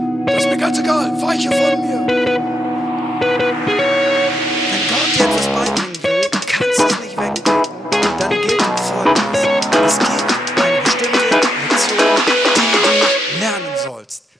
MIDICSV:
0, 0, Header, 1, 8, 480
1, 0, Start_track
1, 0, Key_signature, 4, "minor"
1, 0, Tempo, 566038
1, 569, Time_signature, 4, 2, 24, 8
1, 11770, End_track
2, 0, Start_track
2, 0, Title_t, "Lead electric guitar"
2, 0, Program_c, 0, 29
2, 237, Note_on_c, 0, 73, 78
2, 296, Note_off_c, 0, 73, 0
2, 325, Note_on_c, 0, 73, 72
2, 424, Note_off_c, 0, 73, 0
2, 1286, Note_on_c, 0, 73, 82
2, 1442, Note_off_c, 0, 73, 0
2, 1771, Note_on_c, 0, 71, 81
2, 1867, Note_off_c, 0, 71, 0
2, 1923, Note_on_c, 0, 71, 72
2, 1978, Note_off_c, 0, 71, 0
2, 2729, Note_on_c, 0, 71, 82
2, 2826, Note_off_c, 0, 71, 0
2, 2882, Note_on_c, 0, 71, 70
2, 2938, Note_off_c, 0, 71, 0
2, 3119, Note_on_c, 0, 68, 83
2, 3190, Note_off_c, 0, 68, 0
2, 3211, Note_on_c, 0, 73, 86
2, 3602, Note_off_c, 0, 73, 0
2, 5129, Note_on_c, 0, 73, 86
2, 5283, Note_off_c, 0, 73, 0
2, 5608, Note_on_c, 0, 71, 81
2, 5705, Note_off_c, 0, 71, 0
2, 5760, Note_on_c, 0, 71, 71
2, 5817, Note_off_c, 0, 71, 0
2, 6721, Note_on_c, 0, 68, 87
2, 6813, Note_off_c, 0, 68, 0
2, 7049, Note_on_c, 0, 68, 87
2, 7146, Note_off_c, 0, 68, 0
2, 7199, Note_on_c, 0, 68, 75
2, 7256, Note_off_c, 0, 68, 0
2, 7922, Note_on_c, 0, 73, 82
2, 7978, Note_off_c, 0, 73, 0
2, 8008, Note_on_c, 0, 73, 75
2, 8106, Note_off_c, 0, 73, 0
2, 8969, Note_on_c, 0, 73, 92
2, 9123, Note_off_c, 0, 73, 0
2, 9447, Note_on_c, 0, 71, 84
2, 9545, Note_off_c, 0, 71, 0
2, 9599, Note_on_c, 0, 71, 79
2, 9657, Note_off_c, 0, 71, 0
2, 10411, Note_on_c, 0, 71, 90
2, 10507, Note_off_c, 0, 71, 0
2, 10560, Note_on_c, 0, 71, 75
2, 10617, Note_off_c, 0, 71, 0
2, 10799, Note_on_c, 0, 68, 92
2, 10871, Note_off_c, 0, 68, 0
2, 10887, Note_on_c, 0, 73, 91
2, 11128, Note_off_c, 0, 73, 0
2, 11770, End_track
3, 0, Start_track
3, 0, Title_t, "Clean electric guitar"
3, 0, Program_c, 1, 27
3, 4405, Note_on_c, 1, 63, 82
3, 4409, Note_on_c, 1, 68, 76
3, 4412, Note_on_c, 1, 71, 91
3, 4413, Note_on_c, 1, 64, 76
3, 4539, Note_off_c, 1, 63, 0
3, 4539, Note_off_c, 1, 64, 0
3, 4539, Note_off_c, 1, 68, 0
3, 4539, Note_off_c, 1, 71, 0
3, 5756, Note_on_c, 1, 63, 90
3, 5760, Note_on_c, 1, 68, 82
3, 5764, Note_on_c, 1, 71, 99
3, 5768, Note_on_c, 1, 64, 82
3, 5808, Note_off_c, 1, 63, 0
3, 5808, Note_off_c, 1, 64, 0
3, 5808, Note_off_c, 1, 68, 0
3, 5808, Note_off_c, 1, 71, 0
3, 6327, Note_on_c, 1, 63, 84
3, 6330, Note_on_c, 1, 68, 77
3, 6332, Note_on_c, 1, 71, 92
3, 6336, Note_on_c, 1, 64, 77
3, 6460, Note_off_c, 1, 63, 0
3, 6460, Note_off_c, 1, 64, 0
3, 6460, Note_off_c, 1, 68, 0
3, 6460, Note_off_c, 1, 71, 0
3, 7677, Note_on_c, 1, 63, 93
3, 7681, Note_on_c, 1, 68, 83
3, 7685, Note_on_c, 1, 71, 102
3, 7688, Note_on_c, 1, 64, 83
3, 7728, Note_off_c, 1, 63, 0
3, 7728, Note_off_c, 1, 64, 0
3, 7728, Note_off_c, 1, 68, 0
3, 7728, Note_off_c, 1, 71, 0
3, 8247, Note_on_c, 1, 63, 87
3, 8248, Note_on_c, 1, 68, 80
3, 8251, Note_on_c, 1, 71, 95
3, 8253, Note_on_c, 1, 64, 79
3, 8379, Note_off_c, 1, 63, 0
3, 8379, Note_off_c, 1, 68, 0
3, 8379, Note_off_c, 1, 71, 0
3, 8380, Note_off_c, 1, 64, 0
3, 9595, Note_on_c, 1, 63, 95
3, 9600, Note_on_c, 1, 68, 88
3, 9604, Note_on_c, 1, 71, 104
3, 9608, Note_on_c, 1, 64, 84
3, 9647, Note_off_c, 1, 63, 0
3, 9647, Note_off_c, 1, 71, 0
3, 9648, Note_off_c, 1, 64, 0
3, 9648, Note_off_c, 1, 68, 0
3, 10165, Note_on_c, 1, 63, 89
3, 10167, Note_on_c, 1, 68, 83
3, 10169, Note_on_c, 1, 71, 100
3, 10172, Note_on_c, 1, 64, 80
3, 10298, Note_off_c, 1, 68, 0
3, 10298, Note_off_c, 1, 71, 0
3, 10299, Note_off_c, 1, 63, 0
3, 10299, Note_off_c, 1, 64, 0
3, 11770, End_track
4, 0, Start_track
4, 0, Title_t, "Analog synth pad"
4, 0, Program_c, 2, 89
4, 0, Note_on_c, 2, 59, 73
4, 0, Note_on_c, 2, 63, 64
4, 0, Note_on_c, 2, 64, 65
4, 0, Note_on_c, 2, 78, 83
4, 4376, Note_off_c, 2, 59, 0
4, 4376, Note_off_c, 2, 63, 0
4, 4376, Note_off_c, 2, 64, 0
4, 4406, Note_off_c, 2, 78, 0
4, 4408, Note_on_c, 2, 59, 76
4, 4408, Note_on_c, 2, 64, 68
4, 4408, Note_on_c, 2, 73, 82
4, 4409, Note_on_c, 2, 63, 69
4, 8215, Note_off_c, 2, 73, 0
4, 8251, Note_on_c, 2, 71, 84
4, 11095, Note_off_c, 2, 59, 0
4, 11095, Note_off_c, 2, 63, 0
4, 11095, Note_off_c, 2, 64, 0
4, 11101, Note_off_c, 2, 71, 0
4, 11770, End_track
5, 0, Start_track
5, 0, Title_t, "Analog synth bass"
5, 0, Program_c, 3, 38
5, 4408, Note_on_c, 3, 37, 94
5, 4776, Note_off_c, 3, 37, 0
5, 4798, Note_on_c, 3, 37, 96
5, 4874, Note_off_c, 3, 37, 0
5, 6088, Note_on_c, 3, 37, 93
5, 6216, Note_off_c, 3, 37, 0
5, 6721, Note_on_c, 3, 37, 95
5, 6795, Note_off_c, 3, 37, 0
5, 6807, Note_on_c, 3, 40, 95
5, 7034, Note_off_c, 3, 40, 0
5, 7289, Note_on_c, 3, 35, 100
5, 7656, Note_off_c, 3, 35, 0
5, 7679, Note_on_c, 3, 42, 93
5, 7754, Note_off_c, 3, 42, 0
5, 7768, Note_on_c, 3, 37, 94
5, 8234, Note_off_c, 3, 37, 0
5, 8248, Note_on_c, 3, 37, 98
5, 8616, Note_off_c, 3, 37, 0
5, 8640, Note_on_c, 3, 37, 98
5, 8714, Note_off_c, 3, 37, 0
5, 9928, Note_on_c, 3, 37, 97
5, 10056, Note_off_c, 3, 37, 0
5, 10560, Note_on_c, 3, 37, 99
5, 10634, Note_off_c, 3, 37, 0
5, 10649, Note_on_c, 3, 40, 94
5, 10875, Note_off_c, 3, 40, 0
5, 11770, End_track
6, 0, Start_track
6, 0, Title_t, "Riser"
6, 0, Program_c, 4, 103
6, 569, Note_on_c, 4, 60, 69
6, 4408, Note_off_c, 4, 60, 0
6, 4408, Note_on_c, 4, 60, 71
6, 11128, Note_off_c, 4, 60, 0
6, 11770, End_track
7, 0, Start_track
7, 0, Title_t, "Swell"
7, 0, Program_c, 5, 103
7, 11128, Note_on_c, 5, 60, 79
7, 11770, Note_off_c, 5, 60, 0
7, 11770, End_track
8, 0, Start_track
8, 0, Title_t, "Drums"
8, 4409, Note_on_c, 9, 38, 45
8, 4409, Note_on_c, 9, 42, 64
8, 4494, Note_off_c, 9, 38, 0
8, 4494, Note_off_c, 9, 42, 0
8, 4561, Note_on_c, 9, 42, 34
8, 4646, Note_off_c, 9, 42, 0
8, 4801, Note_on_c, 9, 42, 52
8, 4886, Note_off_c, 9, 42, 0
8, 4890, Note_on_c, 9, 38, 49
8, 4890, Note_on_c, 9, 42, 65
8, 4975, Note_off_c, 9, 38, 0
8, 4975, Note_off_c, 9, 42, 0
8, 5041, Note_on_c, 9, 42, 36
8, 5126, Note_off_c, 9, 42, 0
8, 5280, Note_on_c, 9, 42, 48
8, 5365, Note_off_c, 9, 42, 0
8, 5369, Note_on_c, 9, 38, 52
8, 5369, Note_on_c, 9, 42, 67
8, 5445, Note_off_c, 9, 42, 0
8, 5445, Note_on_c, 9, 42, 36
8, 5454, Note_off_c, 9, 38, 0
8, 5530, Note_off_c, 9, 42, 0
8, 5759, Note_on_c, 9, 42, 52
8, 5844, Note_off_c, 9, 42, 0
8, 5849, Note_on_c, 9, 38, 54
8, 5849, Note_on_c, 9, 42, 64
8, 5933, Note_off_c, 9, 38, 0
8, 5933, Note_off_c, 9, 42, 0
8, 6240, Note_on_c, 9, 42, 52
8, 6325, Note_off_c, 9, 42, 0
8, 6328, Note_on_c, 9, 38, 57
8, 6328, Note_on_c, 9, 42, 65
8, 6412, Note_off_c, 9, 38, 0
8, 6412, Note_off_c, 9, 42, 0
8, 6480, Note_on_c, 9, 42, 34
8, 6565, Note_off_c, 9, 42, 0
8, 6720, Note_on_c, 9, 42, 56
8, 6805, Note_off_c, 9, 42, 0
8, 6808, Note_on_c, 9, 38, 61
8, 6808, Note_on_c, 9, 42, 69
8, 6893, Note_off_c, 9, 38, 0
8, 6893, Note_off_c, 9, 42, 0
8, 6960, Note_on_c, 9, 42, 36
8, 7045, Note_off_c, 9, 42, 0
8, 7199, Note_on_c, 9, 42, 51
8, 7284, Note_off_c, 9, 42, 0
8, 7288, Note_on_c, 9, 38, 68
8, 7288, Note_on_c, 9, 42, 66
8, 7373, Note_off_c, 9, 38, 0
8, 7373, Note_off_c, 9, 42, 0
8, 7440, Note_on_c, 9, 42, 37
8, 7524, Note_off_c, 9, 42, 0
8, 7768, Note_on_c, 9, 38, 68
8, 7768, Note_on_c, 9, 42, 68
8, 7853, Note_off_c, 9, 38, 0
8, 7853, Note_off_c, 9, 42, 0
8, 8160, Note_on_c, 9, 42, 56
8, 8245, Note_off_c, 9, 42, 0
8, 8249, Note_on_c, 9, 38, 72
8, 8249, Note_on_c, 9, 42, 67
8, 8334, Note_off_c, 9, 38, 0
8, 8334, Note_off_c, 9, 42, 0
8, 8401, Note_on_c, 9, 42, 35
8, 8485, Note_off_c, 9, 42, 0
8, 8489, Note_on_c, 9, 38, 74
8, 8573, Note_off_c, 9, 38, 0
8, 8640, Note_on_c, 9, 42, 53
8, 8725, Note_off_c, 9, 42, 0
8, 8729, Note_on_c, 9, 38, 76
8, 8729, Note_on_c, 9, 42, 66
8, 8814, Note_off_c, 9, 38, 0
8, 8814, Note_off_c, 9, 42, 0
8, 8881, Note_on_c, 9, 42, 38
8, 8966, Note_off_c, 9, 42, 0
8, 8970, Note_on_c, 9, 38, 79
8, 9054, Note_off_c, 9, 38, 0
8, 9210, Note_on_c, 9, 38, 85
8, 9210, Note_on_c, 9, 42, 69
8, 9295, Note_off_c, 9, 38, 0
8, 9295, Note_off_c, 9, 42, 0
8, 9361, Note_on_c, 9, 42, 38
8, 9446, Note_off_c, 9, 42, 0
8, 9448, Note_on_c, 9, 38, 84
8, 9533, Note_off_c, 9, 38, 0
8, 9601, Note_on_c, 9, 42, 52
8, 9685, Note_off_c, 9, 42, 0
8, 9689, Note_on_c, 9, 38, 89
8, 9689, Note_on_c, 9, 42, 69
8, 9774, Note_off_c, 9, 38, 0
8, 9774, Note_off_c, 9, 42, 0
8, 9928, Note_on_c, 9, 38, 88
8, 10013, Note_off_c, 9, 38, 0
8, 10081, Note_on_c, 9, 42, 54
8, 10166, Note_off_c, 9, 42, 0
8, 10169, Note_on_c, 9, 38, 92
8, 10169, Note_on_c, 9, 42, 65
8, 10254, Note_off_c, 9, 38, 0
8, 10254, Note_off_c, 9, 42, 0
8, 10321, Note_on_c, 9, 38, 76
8, 10321, Note_on_c, 9, 42, 34
8, 10406, Note_off_c, 9, 38, 0
8, 10406, Note_off_c, 9, 42, 0
8, 10409, Note_on_c, 9, 38, 93
8, 10493, Note_off_c, 9, 38, 0
8, 10561, Note_on_c, 9, 38, 86
8, 10646, Note_off_c, 9, 38, 0
8, 10650, Note_on_c, 9, 38, 97
8, 10650, Note_on_c, 9, 42, 67
8, 10734, Note_off_c, 9, 38, 0
8, 10734, Note_off_c, 9, 42, 0
8, 10801, Note_on_c, 9, 38, 85
8, 10801, Note_on_c, 9, 42, 37
8, 10886, Note_off_c, 9, 38, 0
8, 10886, Note_off_c, 9, 42, 0
8, 10889, Note_on_c, 9, 38, 99
8, 10974, Note_off_c, 9, 38, 0
8, 11040, Note_on_c, 9, 38, 84
8, 11125, Note_off_c, 9, 38, 0
8, 11770, End_track
0, 0, End_of_file